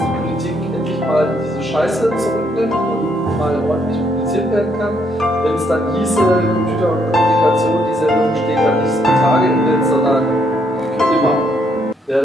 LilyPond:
\new Staff \with { instrumentName = "Grand piano" } { \time 3/4 \key f \lydian \tempo 4 = 61 << { <c'' g''>4 <g' e''>4 <e' c''>8 <f'' c'''>8~ | <f'' c'''>2 <f'' d'''>4 | <f'' c'''>4 <c'' a''>4 <a' f''>8 <b' g''>8 | \key a \minor <c'' a''>2 <e'' c'''>4 | } \\ { <e,, e,>16 e16 g16 c'8 c'16 g'16 c'16 g'16 c'16 g16 e16 | <f,, f,>16 c16 a16 c'16 f'16 a'16 c''16 a'16 c''16 a'16 c'16 a16 | a,,16 a,16 a16 c'16 f'16 c'16 a16 a,16 a16 c'16 a16 a,16 | c,16 c16 a16 c'16 e'16 a'16 e'16 c'16 e'16 a'16 c'16 a16 | } >> }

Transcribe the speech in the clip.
die Politik endlich mal diese Scheiße zurücknimmt und mal ordentlich publiziert werden kann. Wenn es dann hieße, Computer und Kommunikation, die Sendung steht dann nicht sieben Tage im Netz, sondern für immer. Wäre